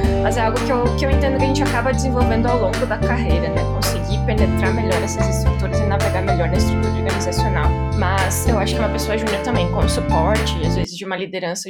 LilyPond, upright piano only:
\new Staff \with { instrumentName = "Upright piano" } { \time 4/4 \key g \dorian \tempo 4 = 110 r4. c''8 d''8 a''4. | g''8 e''4 d''8 d''8 c''8 d''8. r16 | r4. e''8 c''8 d''8 e''8 f''8~ | f''4. a''8 a''4. r8 |
r4. c''8 d''8 a''4. | }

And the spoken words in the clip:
mas é algo que eu, que eu entendo que a gente acaba desenvolvendo ao longo da carreira, né? Conseguir penetrar melhor essas estruturas e navegar melhor na estrutura organizacional. Mas eu acho que uma pessoa júnior também, com suporte, às vezes de uma liderança